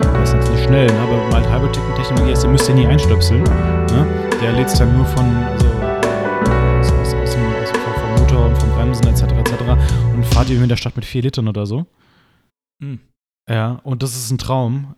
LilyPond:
<<
  \new Staff \with { instrumentName = "Analog synth pad" } { \time 4/4 \key b \minor \tempo 4 = 70 <a' b' cis'' b''>1 | <g fis'' a''>2.~ <g fis'' a''>8 <a' cis'' b''>8~ | <a' cis'' b''>1 | r1 | }
  \new Staff \with { instrumentName = "Grand piano" } { \time 4/4 \key b \minor << { r1 | r2 r8. <g' e''>16 <fis' d''>16 <d' b'>8 r16 | r1 | r1 | } \\ { <a cis' d' e' fis'>2~ <a cis' d' e' fis'>8 <a cis' d' a'>4. | <fis g a d' fis'>2.~ <fis g a d' fis'>8 <a cis' d' fis'>8~ | <a cis' d' fis'>2.~ <a cis' d' fis'>8 r8 | r1 | } >> }
  \new Staff \with { instrumentName = "Fingered electric bass" } { \clef bass \time 4/4 \key b \minor b,,4 r8 a,,4 b,,8 r16 d,16 eis,8 | e,4 r8 d,4~ d,16 r8. b,,8~ | b,,4 r8 cis,4 b,,8 r16 cis,16 ais,,8 | r1 | }
  \new DrumStaff \with { instrumentName = "Drums" } \drummode { \time 4/4 <hh bd>8 hh8 <hh ss>8 <hh bd>8 hh8 <hh bd>8 <hh ss>8 hh8 | <hh bd>8 hh8 <hh ss>8 <hh bd>8 hh8 <hh bd>8 <hh ss>8 hh8 | <hh bd>8 hh8 <hh ss>8 <hh bd>8 hh8 <hh bd>8 <hh ss>8 hh8 | <bd sn>4 r4 r4 r4 | }
>>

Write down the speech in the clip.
Der ist jetzt nicht schnell, ne? aber mit Mild-Hybrid-Technologie heißt, ihr müsst ihr nie einstöpseln. Ne? Der lädt es dann nur von, also äh, aus, aus, aus dem, aus, vom, vom, Motor und vom Bremsen etc. etc. und fahrt ihr in der Stadt mit vier Litern oder so. Mhm. Ja, und das ist ein Traum.